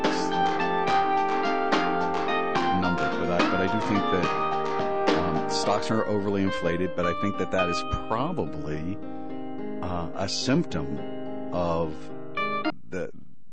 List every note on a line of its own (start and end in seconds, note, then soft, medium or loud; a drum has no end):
0.00 0.85 F2 medium
0.00 0.48 F2 loud
0.00 1.45 C4 medium
0.00 2.57 G4 loud
0.00 0.31 A5 medium
0.00 0.32 A5 medium
0.00 0.33 D#6 medium
0.04 0.19 F3 medium
0.04 0.61 A3 soft
0.04 0.19 C4 medium
0.04 0.18 D#4 medium
0.04 0.17 A4 medium
0.04 snare loud
0.04 clap medium
0.04 closed hi-hat medium
0.18 0.47 C4 soft
0.18 0.45 D#4 medium
0.18 0.44 A4 medium
0.32 2.02 F3 medium
0.32 0.58 G5 medium
0.32 1.15 A5 medium
0.32 clap soft
0.32 closed hi-hat medium
0.45 0.59 C4 soft
0.45 0.60 D#4 soft
0.45 0.60 A4 soft
0.45 clap medium
0.59 0.71 F2 medium
0.59 0.86 F3 medium
0.59 0.86 A3 medium
0.59 0.87 C4 medium
0.59 0.87 D#4 medium
0.59 0.88 A4 medium
0.59 1.43 F5 medium
0.59 0.87 A5 medium
0.59 closed hi-hat medium
0.87 1.32 F2 medium
0.87 1.71 F2 medium
0.87 1.02 F3 medium
0.87 1.02 C4 medium
0.87 1.03 D#4 medium
0.87 1.01 A4 medium
0.87 1.43 G5 loud
0.87 1.71 D#6 medium
0.87 kick medium
0.87 clap medium
0.87 closed hi-hat medium
1.03 1.32 C4 soft
1.03 1.30 D#4 soft
1.03 1.29 A4 soft
1.16 2.53 A3 medium
1.16 1.98 A5 medium
1.16 closed hi-hat medium
1.30 1.43 C4 soft
1.30 1.44 D#4 soft
1.30 1.44 A4 soft
1.30 clap medium
1.43 1.66 C2 medium
1.43 1.70 F3 medium
1.43 1.71 C4 medium
1.43 1.72 D#4 medium
1.43 1.72 A4 medium
1.43 1.71 F5 medium
1.43 2.26 F5 medium
1.43 clap soft
1.43 closed hi-hat medium
1.71 2.16 F2 loud
1.71 1.98 F2 medium
1.71 1.86 F3 medium
1.71 1.86 C4 medium
1.71 1.86 D#4 medium
1.71 1.85 A4 medium
1.71 2.24 F5 loud
1.71 2.56 D#6 medium
1.71 snare medium
1.71 clap medium
1.71 closed hi-hat medium
1.86 2.15 C4 soft
1.86 2.14 D#4 soft
1.86 2.13 A4 medium
1.99 2.27 G2 medium
1.99 2.56 A5 medium
1.99 clap soft
1.99 closed hi-hat medium
2.14 2.27 C4 soft
2.14 2.28 D#4 soft
2.14 2.28 A4 medium
2.14 clap medium
2.28 2.39 F2 medium
2.28 2.56 A2 medium
2.28 2.55 F3 medium
2.28 2.54 C4 medium
2.28 2.55 D#4 medium
2.28 2.57 A4 medium
2.28 2.57 D#5 medium
2.28 2.56 F5 medium
2.28 closed hi-hat medium
2.55 3.00 A#1 loud
2.55 3.36 A#2 medium
2.55 4.21 F3 medium
2.55 2.69 A#3 medium
2.55 2.70 C4 medium
2.55 2.84 C4 medium
2.55 3.69 F4 loud
2.55 2.69 F4 medium
2.55 2.67 A#4 medium
2.55 2.82 G5 medium
2.55 3.68 C6 medium
2.55 kick loud
2.55 clap medium
2.55 closed hi-hat medium
2.59 3.11 F4 medium
2.68 2.98 C4 soft
2.68 2.97 F4 soft
2.68 2.96 A#4 soft
2.83 4.21 C4 medium
2.83 3.38 F5 medium
2.83 3.66 A#5 medium
2.83 closed hi-hat medium
2.97 3.10 C4 soft
2.97 3.11 F4 soft
2.97 3.11 A#4 soft
2.97 clap medium
3.10 3.34 F2 medium
3.10 3.37 A#3 medium
3.10 3.37 C4 medium
3.10 3.24 D#4 medium
3.10 3.38 F4 medium
3.10 3.38 A#4 medium
3.10 clap soft
3.10 closed hi-hat medium
3.24 4.23 F4 medium
3.38 3.84 A#1 loud
3.38 3.66 A#2 medium
3.38 3.53 A#3 medium
3.38 3.53 C4 medium
3.38 3.53 F4 medium
3.38 3.51 A#4 medium
3.38 3.84 F5 medium
3.38 snare medium
3.38 clap medium
3.38 closed hi-hat medium
3.52 3.81 C4 soft
3.52 3.80 F4 soft
3.52 3.79 A#4 soft
3.66 3.95 C3 medium
3.66 4.24 A#5 medium
3.66 clap soft
3.66 closed hi-hat medium
3.80 3.94 C4 soft
3.80 3.95 F4 soft
3.80 3.95 A#4 soft
3.80 clap medium
3.84 3.95 D#5 medium
3.93 4.07 A#1 loud
3.93 4.23 D3 medium
3.93 4.22 A#3 medium
3.93 4.23 C4 medium
3.93 4.23 F4 medium
3.93 4.25 G#4 loud
3.93 4.23 A#4 medium
3.93 4.21 D5 medium
3.93 4.23 F5 medium
3.93 closed hi-hat medium
4.22 4.67 D#2 medium
4.22 5.07 D#2 medium
4.22 4.37 D#3 medium
4.22 4.37 G3 medium
4.22 4.37 A#3 medium
4.22 4.37 D4 medium
4.22 5.67 G4 loud
4.22 4.35 A#4 medium
4.22 5.59 D#5 medium
4.22 5.06 D6 medium
4.22 kick medium
4.22 clap medium
4.22 closed hi-hat medium
4.36 4.65 A#3 soft
4.36 4.64 D4 soft
4.36 4.63 A#4 soft
4.36 clap soft
4.52 5.89 A#3 medium
4.52 5.34 G5 medium
4.52 clap soft
4.52 closed hi-hat medium
4.64 4.77 A#3 soft
4.64 4.78 D4 soft
4.64 4.79 A#4 medium
4.64 clap medium
4.77 5.02 A#1 medium
4.77 5.06 G3 medium
4.77 5.06 A#3 medium
4.77 5.07 D4 medium
4.77 5.88 G4 medium
4.77 5.07 A#4 medium
4.77 5.62 D#5 medium
4.77 kick medium
4.77 clap soft
4.77 closed hi-hat medium
5.07 5.51 D#2 medium
5.07 5.34 G2 soft
5.07 5.21 D#3 medium
5.07 5.21 G3 medium
5.07 5.22 A#3 medium
5.07 5.20 D4 medium
5.07 5.19 A#4 medium
5.07 5.91 D6 medium
5.07 snare medium
5.07 clap medium
5.07 closed hi-hat medium
5.20 5.50 A#3 soft
5.20 5.49 D4 soft
5.20 5.48 A#4 medium
5.35 5.63 G#2 medium
5.35 5.92 G5 medium
5.35 clap soft
5.35 closed hi-hat medium
5.49 5.63 A#3 soft
5.49 5.63 D4 soft
5.49 5.64 A#4 medium
5.63 5.75 C#2 medium
5.63 5.91 A#2 medium
5.63 5.91 G3 medium
5.63 5.92 A#3 medium
5.63 5.92 D4 medium
5.63 5.92 D#4 medium
5.63 5.93 A#4 medium
5.63 5.91 D#5 soft
5.63 closed hi-hat medium
5.77 clap soft
5.91 6.48 C3 soft
5.91 6.76 D4 soft
5.91 6.47 A#4 soft
6.19 7.33 C4 soft
6.47 8.16 D#3 soft
6.47 6.99 C5 medium
6.76 7.57 D4 soft
7.03 7.57 G2 soft
7.03 7.58 D5 medium
7.33 7.90 C4 soft
7.59 8.17 C3 soft
7.59 8.46 D#4 soft
7.59 8.96 D#5 medium
7.90 9.02 C4 soft
8.17 9.84 D#3 soft
8.46 11.96 D#4 soft
8.74 9.26 G2 soft
9.02 9.30 C4 soft
9.29 9.85 C3 medium
9.29 10.13 C4 soft
9.58 10.69 G#3 soft
9.85 11.51 D#3 soft
10.14 10.97 C4 soft
10.42 10.96 C3 soft
10.70 11.24 G#3 soft
10.96 11.53 C3 medium
10.96 11.81 C4 soft
11.26 12.36 G#3 soft
11.52 12.71 D#3 soft
11.82 12.63 C4 soft
12.09 12.62 C3 soft
12.37 12.66 G#3 soft
12.37 12.64 D5 medium
12.65 12.71 D#4 loud
12.65 12.71 F5 loud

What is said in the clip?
uh, number. But I but I do think that um, stocks are overly inflated. But I think that that is probably uh, a symptom of the